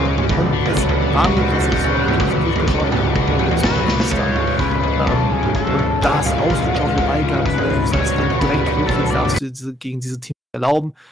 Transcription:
Already playing: tanpura C#2 G#2 C#3 C#4, picked electric bass C#3, overdriven electric guitar C#3 F4, harmonium F4 G#4 C#5 G#5
0.05 overdriven electric guitar G#3, low conga
0.18 mid tom, high conga
0.29 picked electric bass C#2, overdriven electric guitar D2, harmonium F#4 B4 D5 A5, kick, floor tom
0.53 overdriven electric guitar D3
0.66 floor tom, high conga, low conga
0.77 picked electric bass C#2, overdriven electric guitar F#3, kick
0.89 floor tom
1.00 overdriven electric guitar B3, high conga, low conga
1.14 picked electric bass C#2
1.24 overdriven electric guitar F#4, kick
1.37 tanpura G#2, floor tom
1.48 picked electric bass C#2, overdriven electric guitar F#3
1.61 floor tom
1.72 overdriven electric guitar F#4, kick
1.84 picked electric bass C#3, floor tom
1.96 overdriven electric guitar B3, low conga
2.08 mid tom, high conga
2.20 picked electric bass C#2, overdriven electric guitar D2, kick, floor tom
2.45 overdriven electric guitar D3
2.56 floor tom, high conga, low conga
2.68 picked electric bass C#2, overdriven electric guitar F#3, kick
2.80 floor tom
2.91 overdriven electric guitar B3, mid tom, high conga, low conga
3.05 picked electric bass C#2
3.16 overdriven electric guitar F#4, kick
3.25 tanpura C#2, floor tom, high conga
3.39 picked electric bass A1, overdriven electric guitar F#3, mid tom
3.51 floor tom
3.63 picked electric bass B1, overdriven electric guitar F#4, analog synth lead B4, kick, snare, mid tom
3.75 floor tom
3.87 picked electric bass C#2, tanpura G#2, overdriven electric guitar B3, snare, low conga
4.00 snare, high conga
4.09 overdriven electric guitar C#2 G#2 C#3 G#3 F4, picked electric bass C#2, harmonium F4 C#5 G#5, analog synth lead C#5, kick, floor tom
4.36 floor tom, mid tom
4.47 floor tom
4.59 picked electric bass C#3, analog synth lead B4, kick
4.71 floor tom
4.82 overdriven electric guitar C#2 G#2 C#3 G#3 F4, floor tom
4.96 picked electric bass B1
5.07 analog synth lead A4, kick, floor tom
5.32 picked electric bass B1, analog synth lead G#4
5.43 mid tom
5.55 analog synth lead A4, kick
5.67 picked electric bass B1, floor tom
5.79 floor tom
6.01 overdriven electric guitar C#2 G#2 C#3 G#3 F4, picked electric bass C#2, analog synth lead G#4, harmonium B4, kick, floor tom
6.26 analog synth lead F4, floor tom, mid tom
6.38 floor tom
6.50 picked electric bass C#2, kick
6.62 floor tom
6.73 overdriven electric guitar G#2 C#3 G#3 F4, floor tom
6.77 overdriven electric guitar C#2
6.86 picked electric bass C#2
6.98 kick, floor tom
7.22 picked electric bass C#2
7.34 mid tom
7.45 analog synth lead B4, kick
7.58 picked electric bass G#1, floor tom
7.70 floor tom
7.92 picked electric bass C#2, overdriven electric guitar D2 A2 D3 F#3 B3 F#4, harmonium D4 F#4 A5, analog synth lead C#5, kick, floor tom
8.18 floor tom, mid tom
8.30 floor tom
8.39 picked electric bass C#3, analog synth lead B4, kick
8.54 floor tom
8.64 overdriven electric guitar D2 A2 D3 F#3 B3 F#4, floor tom
8.77 picked electric bass B1
8.86 analog synth lead A4, kick, floor tom
9.10 picked electric bass B1, analog synth lead D5
9.25 mid tom
9.34 analog synth lead C#5

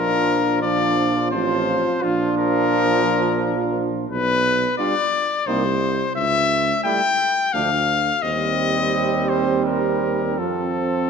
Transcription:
Already playing: tuba A#1, trombone F3, french horn D4, flugelhorn F4, trumpet A#4
0.62 trombone F3, french horn D4, flugelhorn F4, trumpet D5
1.31 tuba A1, trombone F3, french horn C4, flugelhorn F4, trumpet C5
2.02 tuba A#1, trombone F3, french horn D4, flugelhorn F4, trumpet F4
2.38 trumpet A#4
4.09 tuba B1, trumpet B4
4.78 trombone G3, french horn D4, flugelhorn F4, trumpet D5
5.47 tuba C2, trombone G3, french horn A#3, flugelhorn D#4, trumpet C5
6.16 tuba C#2, trumpet E5
6.84 trombone G3, french horn A3, flugelhorn E4, trumpet G5
7.53 tuba D2, trombone F3, french horn A3, flugelhorn D4, trumpet F5
8.22 tuba D#2, trombone G3, french horn C4, flugelhorn C4, trumpet D#5
9.29 trumpet C5
9.65 trumpet A#4
10.38 tuba F2, trombone F3, french horn C4, flugelhorn C4, trumpet A4

